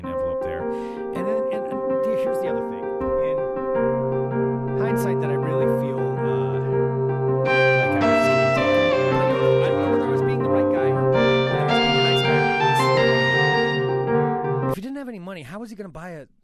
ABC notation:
X:1
M:5/4
L:1/8
Q:1/4=163
K:Gdor
V:1 name="Violin"
z8 z2 | z8 z2 | z8 z2 | z8 z2 |
g2 z e3 d2 c A | B4 z6 | d2 z f3 g2 a c' | b4 z6 |]
V:2 name="Harp"
C2 G B,2 G C2 G C | C2 G B,2 G C2 G C | B,2 G B,2 G B,2 G C | B,2 G B,2 G B,2 G C |
C2 G B,2 G C2 G C | C2 G B,2 G C2 G C | B,2 G B,2 G B,2 G C | B,2 G B,2 G B,2 G C |]
V:3 name="Bass clarinet" clef=bass
z8 z2 | z8 z2 | C,8- C,2- | C,8- C,2 |
C,2 G,,2 C,2 G,,2 C,2 | C,2 G,,2 C,2 G,,2 C,2 | C,2 D,2 C,2 D,2 C,2 | C,2 D,2 C,2 D,2 C,2 |]